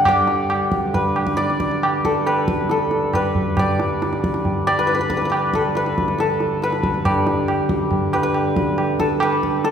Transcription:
Already playing: F#5
0.05 G2 D3 D5, tabla na, tabla ge
0.27 tabla te
0.50 tabla na
0.72 tabla ke
0.94 B4, tabla tin, tabla ge
1.16 tabla na
1.27 tabla ke
1.37 D5, tabla te
1.50 tabla te
1.60 tabla ke
1.71 tabla te
1.83 tabla na
2.05 A4, tabla ke
2.27 B4, tabla na
2.48 tabla ke
2.70 A4, tabla te
2.91 tabla te
3.13 B4, tabla na, tabla ge
3.35 tabla ge
3.57 D5, tabla na, tabla ge
3.80 tabla te
4.02 tabla te
4.13 tabla te
4.24 tabla ke
4.34 tabla te
4.45 tabla tin, tabla ge
4.67 D5, tabla na
4.79 B4
4.87 B4, tabla te
4.95 B4
4.99 B4, tabla te
5.10 B4, tabla ke
5.17 B4
5.22 B4, tabla te
5.30 B4, tabla na
5.54 A4, tabla ke
5.75 B4, tabla te
5.86 tabla te
5.98 tabla ke
6.08 tabla te
6.19 A4, tabla te
6.40 tabla te
6.62 B4, tabla te
6.72 tabla te
6.83 tabla ke
6.94 tabla te
7.04 G2 D3 D5, tabla na, tabla ge
7.27 tabla te
7.48 tabla na
7.69 tabla ke
7.91 tabla tin, tabla ge
8.13 B4, tabla na
8.23 B4
8.34 tabla na
8.57 tabla ke
8.78 tabla na
9.00 A4, tabla ke
9.20 B4, tabla na
9.43 tabla ke
9.64 A4, tabla te

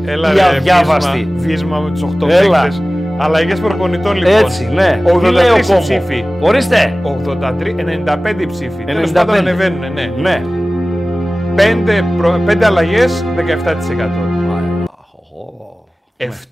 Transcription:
Already playing: F2 F3 D4 A4
1.40 F#5
7.02 C4
7.60 F4
8.59 G#4
9.89 F5

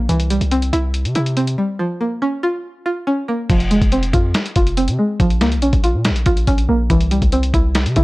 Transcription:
0.09 C2 E3, closed hi-hat
0.20 closed hi-hat
0.30 G3, closed hi-hat
0.41 C2, closed hi-hat
0.51 C4, closed hi-hat
0.62 closed hi-hat
0.73 C2 E4, closed hi-hat
0.94 closed hi-hat
1.05 C3, closed hi-hat
1.15 C3 E4, closed hi-hat
1.26 closed hi-hat
1.37 C4, closed hi-hat
1.47 closed hi-hat
1.58 G3
1.79 F3
2.01 A#3
2.22 C#4
2.43 F4
2.86 F4
3.07 C#4
3.28 A#3
3.50 F1 F3, kick, closed hi-hat, crash
3.60 closed hi-hat
3.71 G#3, closed hi-hat
3.82 F1, kick, closed hi-hat
3.92 C4, closed hi-hat
4.03 closed hi-hat
4.13 F2 F4, kick, closed hi-hat
4.34 snare, closed hi-hat
4.46 closed hi-hat
4.56 F1 F4, kick, closed hi-hat
4.67 closed hi-hat
4.77 C4, closed hi-hat
4.88 C3, closed hi-hat
4.99 G#3
5.20 A#1 F3, kick, closed hi-hat
5.30 closed hi-hat
5.41 C#2 A#3, snare, closed hi-hat
5.52 closed hi-hat
5.57 A#1
5.62 C#4, closed hi-hat
5.73 A#1, kick, closed hi-hat
5.84 F4, closed hi-hat
5.94 A#2
6.05 snare, closed hi-hat
6.10 A#1
6.16 closed hi-hat
6.26 A#1 F4, kick, closed hi-hat
6.37 closed hi-hat
6.47 A#1 C#4, kick, closed hi-hat
6.58 closed hi-hat
6.69 A#1 A#3
6.90 C2 E3, kick, closed hi-hat
7.01 closed hi-hat
7.11 G3, closed hi-hat
7.22 C2, kick, closed hi-hat
7.32 C4, closed hi-hat
7.43 closed hi-hat
7.54 C2 E4, kick, closed hi-hat
7.75 snare, closed hi-hat
7.86 C3, closed hi-hat
7.96 C3 E4, kick, closed hi-hat

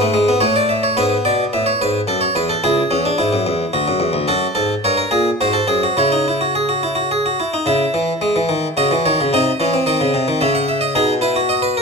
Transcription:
Already playing: G#2 B4
0.01 A3
0.14 G#3
0.28 B3
0.40 A2 A3 C#5
0.56 D5
0.69 E5
0.83 C#5
0.97 G#2 B3 B4
1.25 B2 D5
1.53 A2 E5
1.66 C#5
1.81 G#2 B4
2.07 F#2 A4
2.21 C#5
2.35 E2 B4
2.49 A4
2.64 C#2 E4 G#4
2.91 E2 C#4
3.05 D4
3.18 G#2 E4
3.33 F#2
3.46 E2
3.73 D2 F#4
3.88 F#2
4.00 E2
4.13 D2
4.28 F#2 F#4 A4
4.55 G#2 A4
4.84 G2 A#4 C#5
4.97 A#4
5.11 A#2 G#4
5.41 G#2 F#4 C5
5.53 A4
5.68 F#2 G#4
5.83 F#4
5.97 C#3 E4 C#5
6.12 D#4
6.28 E4
6.41 F#4
6.55 G#4
6.69 F#4
6.83 E4
6.95 F#4
7.11 G#4
7.26 F#4
7.40 E4
7.53 D#4
7.66 C#3 E4 E5
7.94 E3
8.21 G#3
8.36 E3
8.49 D#3
8.77 C#3 F#4 D#5
8.91 E3
9.05 D#3 C#5
9.21 C#3
9.33 C3 D#4 D#5
9.60 E3 C#4
9.74 C4
9.86 D#3 D#5
10.00 C#3
10.14 C3
10.28 D#3
10.41 C#3 C#4 E5
10.55 F#5
10.69 E5
10.81 D#5
10.95 B2 D#4 G#4
11.21 E4 B4
11.36 F#4
11.49 D#5
11.62 B4
11.77 A#4

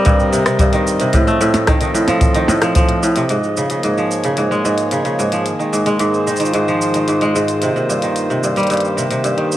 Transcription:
Already playing: G3 C4 A#4 D#5
0.05 G2, kick, closed hi-hat, shaker
0.20 shaker
0.32 C3, shaker
0.46 C3, cross-stick, closed hi-hat, shaker
0.59 G2, kick, closed hi-hat, shaker
0.73 D#3, closed hi-hat, shaker
0.87 shaker
1.00 C3, closed hi-hat, shaker
1.13 A2 F3, kick, closed hi-hat, shaker
1.27 A3, shaker
1.41 A2 A4, shaker
1.54 closed hi-hat, percussion blips, shaker
1.67 D#3, kick, cross-stick, closed hi-hat, shaker
1.81 D#3, closed hi-hat, shaker
1.94 A2, shaker
2.08 F3, closed hi-hat, percussion blips, shaker
2.21 kick, closed hi-hat, shaker
2.35 D#3, closed hi-hat, shaker
2.48 A2, percussion blips, shaker
2.62 F3, cross-stick, closed hi-hat, shaker
2.75 F3, kick, closed hi-hat, shaker
2.89 closed hi-hat
3.03 A2, shaker
3.16 C3, closed hi-hat, shaker
3.29 G#2, closed hi-hat, shaker
3.43 shaker
3.57 C#3, shaker
3.70 C#3, closed hi-hat, shaker
3.76 A#3
3.83 G#2, closed hi-hat, shaker
3.90 C#5
3.98 F3 G#4, shaker
4.11 shaker
4.24 C#3, closed hi-hat, shaker
4.37 G#2, closed hi-hat, shaker
4.51 G#3, shaker
4.65 G#2, shaker
4.78 closed hi-hat, shaker
4.91 C#3, closed hi-hat, shaker
5.05 C#3, closed hi-hat, shaker
5.19 G#2, shaker
5.32 F3, closed hi-hat, shaker
5.45 D#3, closed hi-hat, shaker
5.59 D#3 G#3, shaker
5.73 G#2, shaker
5.86 G#3, closed hi-hat, shaker
5.99 G#2, closed hi-hat, shaker
6.12 C5, shaker
6.27 D#3, shaker
6.36 D#3, closed hi-hat, shaker
6.41 F4, shaker
6.45 shaker
6.54 G#2, closed hi-hat, shaker
6.68 F3, shaker
6.81 shaker
6.94 D#3, closed hi-hat, shaker
7.08 G#2, closed hi-hat, shaker
7.21 G#3, closed hi-hat, shaker
7.35 G#2, shaker
7.48 closed hi-hat, shaker
7.62 C3, closed hi-hat, shaker
7.72 C3 A#3
7.76 shaker
7.89 G2, shaker
8.02 D#3, closed hi-hat, shaker
8.16 closed hi-hat, shaker
8.30 C3, shaker
8.44 G2, shaker
8.56 G3 G4, closed hi-hat, shaker
8.60 closed hi-hat
8.63 closed hi-hat
8.67 closed hi-hat
8.70 G2, closed hi-hat, shaker
8.74 closed hi-hat
8.77 closed hi-hat
8.80 closed hi-hat
8.85 shaker
8.97 C3, shaker
9.11 C3, closed hi-hat, shaker
9.24 G2, closed hi-hat, shaker
9.37 D#3, closed hi-hat
9.52 shaker

